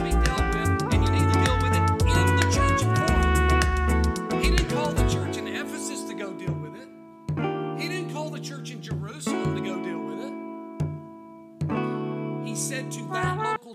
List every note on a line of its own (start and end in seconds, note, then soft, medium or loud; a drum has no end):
0.00 0.34 A#3 medium
0.00 0.35 D4 medium
0.00 0.35 F4 medium
0.00 0.36 G4 loud
0.11 0.29 A#1 loud
0.11 0.88 G4 loud
0.11 cabasa medium
0.26 finger snap medium
0.26 closed hi-hat soft
0.26 muted conga medium
0.26 low conga medium
0.26 cabasa soft
0.36 0.48 A#1 loud
0.36 0.88 A3 loud
0.36 0.89 C#4 medium
0.36 0.89 E4 medium
0.36 0.90 F#5 loud
0.36 kick loud
0.36 closed hi-hat medium
0.36 cabasa soft
0.52 closed hi-hat soft
0.52 high conga medium
0.52 cabasa soft
0.64 0.74 F#2 medium
0.64 muted conga medium
0.64 cabasa medium
0.80 closed hi-hat soft
0.80 low conga medium
0.80 cabasa soft
0.87 1.30 A3 medium
0.87 0.96 B4 medium
0.92 1.93 F#2 loud
0.92 1.30 C#4 medium
0.92 1.31 E4 medium
0.92 1.31 F#4 medium
0.92 2.04 A4 loud
0.92 kick loud
0.92 closed hi-hat medium
0.92 muted conga medium
0.92 high conga medium
0.92 cabasa soft
1.06 closed hi-hat soft
1.06 cabasa soft
1.19 low conga medium
1.19 cabasa medium
1.32 1.43 A3 loud
1.32 1.44 C#4 medium
1.32 1.44 E4 medium
1.32 1.45 F#4 loud
1.32 closed hi-hat soft
1.32 muted conga soft
1.32 high conga medium
1.32 cabasa soft
1.46 finger snap medium
1.46 kick loud
1.46 closed hi-hat medium
1.46 cabasa soft
1.61 closed hi-hat soft
1.61 muted conga medium
1.61 cabasa soft
1.72 2.11 A3 medium
1.72 2.11 C#4 medium
1.72 2.12 E4 medium
1.72 2.12 A4 medium
1.72 high conga medium
1.72 cabasa medium
1.88 closed hi-hat soft
1.88 cabasa soft
2.00 2.74 F#2 loud
2.00 2.58 B4 loud
2.00 kick loud
2.00 closed hi-hat medium
2.00 muted conga medium
2.00 cabasa soft
2.13 2.50 A3 medium
2.13 2.51 C#4 medium
2.13 2.52 E4 medium
2.13 2.52 F#4 loud
2.13 closed hi-hat soft
2.13 high conga medium
2.13 low conga medium
2.13 cabasa soft
2.27 muted conga medium
2.27 cabasa medium
2.42 finger snap medium
2.42 closed hi-hat soft
2.42 cabasa soft
2.53 3.05 A3 loud
2.53 3.05 C#4 medium
2.53 3.06 E4 medium
2.53 3.06 F#4 loud
2.53 2.85 C#5 loud
2.53 kick loud
2.53 closed hi-hat medium
2.53 cabasa soft
2.69 closed hi-hat soft
2.69 muted conga medium
2.69 high conga loud
2.69 cabasa soft
2.81 3.00 A2 medium
2.81 4.71 F#4 loud
2.81 cabasa medium
2.96 closed hi-hat soft
2.96 muted conga medium
2.96 low conga medium
2.96 cabasa soft
3.07 4.09 D2 loud
3.07 3.46 A3 medium
3.07 3.46 B3 medium
3.07 3.47 E4 medium
3.07 3.47 F#4 medium
3.07 kick loud
3.07 closed hi-hat medium
3.07 high conga medium
3.07 cabasa soft
3.23 closed hi-hat soft
3.23 cabasa soft
3.35 muted conga medium
3.35 low conga medium
3.35 cabasa medium
3.48 3.59 A3 medium
3.48 3.60 B3 medium
3.48 3.60 E4 medium
3.48 3.61 F#4 loud
3.48 closed hi-hat soft
3.48 high conga medium
3.48 low conga medium
3.48 cabasa soft
3.62 finger snap medium
3.62 kick loud
3.62 closed hi-hat medium
3.62 muted conga medium
3.62 cabasa soft
3.77 closed hi-hat soft
3.77 cabasa soft
3.88 4.27 A3 medium
3.88 4.27 B3 medium
3.88 4.28 E4 medium
3.88 4.28 A4 medium
3.88 high conga medium
3.88 cabasa medium
4.04 closed hi-hat soft
4.04 muted conga medium
4.04 cabasa soft
4.16 closed hi-hat medium
4.16 high tom medium
4.16 cabasa soft
4.30 4.67 A3 medium
4.30 4.67 B3 medium
4.30 4.68 E4 medium
4.30 4.68 F#4 loud
4.30 closed hi-hat soft
4.30 high tom medium
4.30 muted conga medium
4.30 high conga medium
4.30 cabasa soft
4.43 4.62 A1 loud
4.43 high tom medium
4.43 cabasa medium
4.58 finger snap medium
4.58 closed hi-hat soft
4.58 mid tom medium
4.58 low conga medium
4.58 cabasa soft
4.69 4.94 A3 medium
4.69 4.94 B3 medium
4.69 4.95 E4 medium
4.69 4.96 B4 medium
4.69 closed hi-hat medium
4.69 mid tom medium
4.69 muted conga medium
4.69 cabasa soft
4.85 closed hi-hat soft
4.85 high conga medium
4.85 cabasa soft
4.96 5.07 A1 medium
4.96 5.20 A3 loud
4.96 5.21 B3 medium
4.96 5.22 E4 medium
4.96 5.22 F#4 loud
4.96 mid tom loud
4.96 muted conga medium
4.96 cabasa medium
5.12 closed hi-hat soft
5.12 mid tom medium
5.12 low conga medium
5.12 cabasa soft
5.21 7.36 A3 medium
5.21 7.37 C#4 medium
5.26 7.38 E4 medium
5.26 7.40 F#4 medium
6.47 low conga medium
7.29 low conga soft
7.37 9.25 D#3 medium
7.37 9.26 A#3 medium
7.37 9.27 D4 medium
7.42 9.28 F4 medium
7.42 9.28 G4 medium
8.91 low conga soft
9.27 11.69 A3 medium
9.27 11.70 C#4 medium
9.31 11.71 E4 medium
9.31 11.72 F#4 medium
9.45 low conga soft
10.80 low conga medium
11.61 low conga soft
11.70 13.56 D3 medium
11.70 13.56 A3 medium
11.70 13.56 B3 medium
11.75 13.56 E4 medium
11.75 13.56 F#4 medium
13.11 13.39 F#4 medium
13.23 low conga medium
13.37 13.56 A4 loud